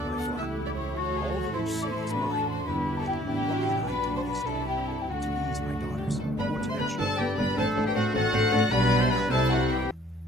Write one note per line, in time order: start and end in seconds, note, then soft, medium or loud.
0.00 0.36 D2 medium
0.00 0.39 B3 medium
0.00 0.37 D4 medium
0.00 0.35 F#4 medium
0.00 0.38 A4 medium
0.00 0.18 D6 medium
0.18 0.26 F#5 medium
0.18 0.38 F#6 medium
0.37 0.94 C#2 medium
0.37 0.94 A3 medium
0.37 0.95 E4 medium
0.37 0.94 G4 medium
0.37 0.46 E5 medium
0.37 0.44 E6 medium
0.66 0.70 D5 medium
0.66 0.71 D6 medium
0.76 0.93 C#5 medium
0.76 0.94 C#6 medium
0.94 1.53 D2 medium
0.94 2.65 A3 medium
0.94 1.53 F#4 medium
0.94 1.15 F#4 medium
0.94 1.51 A4 medium
0.94 1.51 C#5 medium
0.94 1.52 C#6 medium
1.14 1.34 G#4 medium
1.33 1.53 F#4 medium
1.52 2.66 A1 medium
1.52 2.10 E4 medium
1.52 2.11 E4 medium
1.52 2.09 A4 medium
1.52 1.61 C5 medium
1.52 1.59 C6 loud
1.81 1.92 D5 medium
1.81 1.86 D6 medium
1.90 2.10 C5 medium
1.90 2.10 C6 medium
2.10 2.68 D4 medium
2.10 2.67 D4 medium
2.10 2.69 F#4 medium
2.10 2.30 B4 medium
2.10 2.30 B5 loud
2.30 2.49 A4 medium
2.30 2.49 A5 loud
2.49 2.68 C5 medium
2.49 2.68 C6 loud
2.68 3.26 G1 medium
2.68 3.23 G2 medium
2.68 3.25 B3 medium
2.68 3.25 D4 medium
2.68 3.84 E4 medium
2.68 3.26 G4 medium
2.68 2.76 B4 medium
2.68 2.98 B5 loud
2.98 3.07 A4 medium
2.98 3.08 A5 medium
3.07 3.16 G4 medium
3.07 3.13 G5 medium
3.26 3.85 A1 medium
3.26 3.46 B3 medium
3.26 3.85 D4 medium
3.26 3.85 G4 medium
3.26 3.86 G5 loud
3.46 3.66 F#4 medium
3.66 3.86 E4 medium
3.86 4.47 B1 medium
3.86 4.46 D4 medium
3.86 5.08 D4 medium
3.86 4.48 F#4 medium
3.86 4.16 B4 medium
3.86 4.17 B5 loud
4.16 4.20 C5 medium
4.16 4.22 C6 medium
4.26 4.47 B4 medium
4.26 4.47 B5 medium
4.46 5.09 C2 medium
4.46 5.11 C4 medium
4.46 5.10 E4 medium
4.46 5.09 E4 medium
4.46 4.68 A4 medium
4.46 4.69 A5 medium
4.67 4.89 G4 medium
4.67 4.89 G5 medium
4.89 5.00 A4 medium
4.89 5.00 A5 medium
5.01 5.11 G4 medium
5.01 5.11 G5 medium
5.10 6.15 D2 medium
5.10 5.17 D3 soft
5.10 6.18 A3 medium
5.10 6.15 D4 medium
5.10 5.74 F#4 medium
5.10 6.07 F#4 medium
5.10 5.69 F#4 medium
5.10 5.75 F#5 medium
5.18 5.26 D3 soft
5.27 5.34 D3 soft
5.35 5.42 D3 soft
5.43 5.50 D3 soft
5.51 5.58 D3 soft
5.59 5.65 D3 medium
5.67 5.74 D3 soft
5.75 5.82 D3 medium
5.75 5.95 F#4 medium
5.83 5.89 D3 medium
5.91 5.97 D3 medium
5.97 6.06 D3 medium
5.97 6.05 G4 medium
6.07 6.14 D3 medium
6.15 6.22 D3 medium
6.15 6.27 A4 medium
6.23 6.31 D3 medium
6.38 6.47 G1 medium
6.38 6.47 G2 medium
6.38 6.46 D3 medium
6.38 7.54 G3 medium
6.38 6.46 B3 medium
6.38 6.46 D4 medium
6.38 8.69 D4 medium
6.38 6.67 B4 medium
6.38 6.71 B4 medium
6.38 6.46 D5 medium
6.38 6.47 B5 medium
6.58 6.67 G1 medium
6.58 6.67 G2 medium
6.58 6.67 D3 medium
6.58 6.67 B3 medium
6.58 6.66 D4 medium
6.69 6.79 C5 medium
6.69 6.81 C5 medium
6.69 6.74 E5 medium
6.69 6.79 C6 medium
6.78 6.87 G1 medium
6.78 6.88 G2 medium
6.78 6.87 D3 medium
6.78 6.86 B3 medium
6.78 6.87 B3 medium
6.78 6.87 D4 medium
6.78 7.00 B4 medium
6.78 6.89 B4 medium
6.78 6.86 D5 medium
6.78 6.87 B5 loud
6.99 7.07 G1 medium
6.99 7.08 G2 medium
6.99 7.07 D3 medium
6.99 7.07 B3 medium
6.99 7.07 D4 medium
6.99 7.17 A4 medium
6.99 7.20 A4 medium
6.99 7.19 C5 medium
6.99 7.60 D5 medium
6.99 7.19 A5 loud
7.18 7.27 G1 medium
7.18 7.27 G2 medium
7.18 7.27 D3 medium
7.18 7.27 B3 medium
7.18 7.27 D4 medium
7.18 7.27 G4 medium
7.18 7.40 G4 medium
7.18 7.38 B4 medium
7.18 7.39 G5 loud
7.38 7.46 G1 medium
7.38 7.47 G2 medium
7.38 7.46 D3 medium
7.38 7.46 B3 medium
7.38 7.47 D4 medium
7.38 7.57 B4 medium
7.38 7.59 B4 loud
7.38 7.45 D5 loud
7.38 7.57 B5 loud
7.57 7.65 A1 medium
7.57 7.66 A2 medium
7.57 7.65 D3 medium
7.57 7.65 A3 medium
7.57 8.73 A3 medium
7.57 7.65 C4 medium
7.57 7.65 D4 medium
7.57 7.87 A4 loud
7.57 7.86 A4 loud
7.57 7.65 C5 loud
7.57 8.17 C5 medium
7.57 7.67 A5 loud
7.75 7.83 A1 medium
7.75 7.85 A2 medium
7.75 7.84 D3 medium
7.75 7.83 A3 medium
7.75 7.85 C4 medium
7.75 7.84 D4 medium
7.86 7.95 G4 medium
7.86 7.91 G4 medium
7.86 7.96 B4 medium
7.86 7.96 G5 loud
7.94 8.03 A1 medium
7.94 8.04 A2 medium
7.94 8.03 D3 medium
7.94 8.03 A3 medium
7.94 8.02 C4 medium
7.94 8.03 D4 medium
7.94 8.14 F#4 medium
7.94 8.15 F#4 loud
7.94 8.14 A4 loud
7.94 8.04 F#5 loud
8.14 8.22 A1 loud
8.14 8.23 A2 medium
8.14 8.22 D3 medium
8.14 8.22 A3 medium
8.14 8.22 C4 medium
8.14 8.22 D4 medium
8.14 8.74 F#4 loud
8.14 8.71 A4 loud
8.14 8.33 A4 loud
8.14 8.71 F#5 loud
8.32 8.41 A1 loud
8.32 8.41 A2 medium
8.32 8.40 D3 medium
8.32 8.41 A3 medium
8.32 8.40 C4 medium
8.32 8.41 D4 medium
8.32 8.54 C5 loud
8.52 8.60 A1 loud
8.52 8.60 A2 loud
8.52 8.60 D3 medium
8.52 8.60 A3 medium
8.52 8.60 C4 medium
8.52 8.60 D4 medium
8.52 8.71 D5 loud
8.71 9.26 B1 medium
8.71 9.27 B2 loud
8.71 9.27 G3 medium
8.71 9.27 B3 medium
8.71 9.27 D4 medium
8.71 9.00 B4 loud
8.71 9.03 B4 loud
8.71 9.31 D5 loud
8.71 8.78 D5 loud
8.71 9.02 B5 loud
9.01 9.05 C5 loud
9.01 9.12 C5 loud
9.01 9.11 E5 medium
9.01 9.12 C6 loud
9.10 9.33 B4 loud
9.10 9.31 B4 loud
9.10 9.17 D5 loud
9.10 9.19 B5 loud
9.29 9.90 C2 medium
9.29 9.90 C3 medium
9.29 9.90 G3 medium
9.29 9.91 G3 loud
9.29 9.91 C4 medium
9.29 9.91 E4 loud
9.29 9.91 E4 medium
9.29 9.51 A4 loud
9.29 9.50 A4 loud
9.29 9.91 C5 loud
9.29 9.50 C5 loud
9.29 9.51 A5 loud
9.51 9.73 F#4 medium
9.51 9.61 F#4 medium
9.51 9.71 A4 medium
9.51 9.71 F#5 loud
9.71 9.91 G4 medium
9.71 9.81 G4 medium
9.71 9.91 B4 medium
9.71 9.91 G5 medium